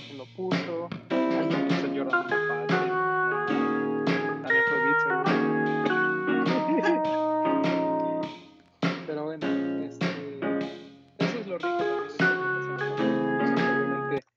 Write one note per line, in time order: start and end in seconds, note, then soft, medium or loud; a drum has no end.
0.00 1.07 A#1 medium
0.51 snare medium
0.51 closed hi-hat soft
0.92 kick soft
1.10 1.66 F1 medium
1.10 1.47 G3 soft
1.10 1.47 C4 medium
1.10 1.47 E4 soft
1.10 kick soft
1.10 open hi-hat soft
1.30 snare soft
1.50 2.03 G#3 soft
1.50 2.03 C#4 medium
1.50 2.03 F4 medium
1.50 snare soft
1.69 2.26 D2 medium
1.69 snare medium
1.69 closed hi-hat soft
2.10 2.21 F4 medium
2.10 open hi-hat soft
2.29 3.44 D#2 medium
2.29 2.72 G#4 medium
2.29 kick soft
2.29 open hi-hat soft
2.69 3.32 F#4 medium
2.69 snare medium
2.69 ride medium
3.31 4.10 G#4 medium
3.47 4.63 A#1 medium
3.47 4.40 D#3 soft
3.47 4.41 A#3 medium
3.47 4.41 C#4 soft
3.47 4.41 F#4 medium
3.47 kick soft
3.47 open hi-hat soft
4.07 snare medium
4.07 closed hi-hat medium
4.12 4.29 G#4 medium
4.47 5.10 A#4 medium
4.47 open hi-hat soft
4.67 5.82 D#2 medium
4.67 kick soft
4.67 open hi-hat soft
5.10 5.22 F#4 medium
5.24 6.18 D#3 medium
5.24 6.19 A#3 medium
5.24 5.27 G4 medium
5.24 snare medium
5.24 closed hi-hat soft
5.28 6.19 C#4 medium
5.28 6.19 F#4 medium
5.28 5.84 G#4 medium
5.66 open hi-hat soft
5.86 7.01 F#2 medium
5.86 6.43 F#4 medium
5.86 kick soft
5.86 open hi-hat soft
6.27 6.44 D#3 medium
6.27 6.44 A#3 medium
6.27 6.44 C#4 soft
6.27 6.45 F#4 medium
6.46 8.21 D#4 medium
6.46 snare medium
6.46 closed hi-hat soft
7.05 8.00 A#1 medium
7.05 kick soft
7.05 open hi-hat soft
7.45 8.20 F3 medium
7.45 8.20 G#3 medium
7.45 8.20 C#4 medium
7.64 snare medium
7.64 closed hi-hat soft
8.05 8.14 A#1 soft
8.23 9.38 F1 medium
8.23 kick soft
8.23 open hi-hat soft
8.82 snare medium
8.82 closed hi-hat soft
9.41 10.57 A#1 medium
9.41 9.78 F3 soft
9.41 9.79 G#3 soft
9.41 9.79 C#4 soft
9.41 kick soft
9.41 open hi-hat soft
10.01 snare medium
10.01 closed hi-hat soft
10.42 10.59 F3 medium
10.42 10.59 G#3 medium
10.42 10.60 C#4 medium
10.61 11.16 F1 medium
10.61 kick soft
10.61 open hi-hat soft
11.19 11.75 F1 medium
11.19 snare medium
11.19 closed hi-hat soft
11.60 11.81 F4 medium
11.60 open hi-hat soft
11.79 12.35 F#1 medium
11.79 11.99 G#4 medium
11.79 kick soft
11.79 open hi-hat soft
12.19 12.76 F#4 medium
12.19 snare medium
12.19 ride medium
12.39 12.94 C#2 medium
12.78 13.54 G#4 medium
12.78 open hi-hat soft
12.97 14.13 C#2 medium
12.97 13.35 E3 soft
12.97 13.35 A3 soft
12.97 13.35 C4 medium
12.97 kick soft
12.97 open hi-hat soft
13.39 13.90 F3 medium
13.39 13.91 A#3 medium
13.39 13.91 C#4 medium
13.56 14.18 G#4 medium
13.56 snare medium
13.56 closed hi-hat medium